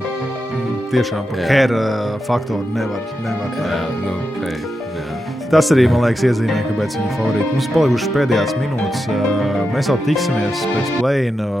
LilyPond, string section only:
\new Staff \with { instrumentName = "String section" } { \time 6/4 \key bes \mixolydian \tempo 4 = 196 <c' g'>1~ <c' g'>4. r8 | <bes aes'>1.~ | <bes aes'>1~ <bes aes'>4. r8 | \key c \minor <bes ees'>1.~ |
<bes ees'>1~ <bes ees'>4. r8 | <d' f'>1. | }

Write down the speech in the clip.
tiešām par Jā. hēra faktoru nevar. nevar Jā, nu, hei, jā. Tas arī, man liekas, iezīmē, kāpēc viņi ir favorīti. Mums ir palikušas pēdējās minūtes. Mēs vēl tiksimies pēc play-in.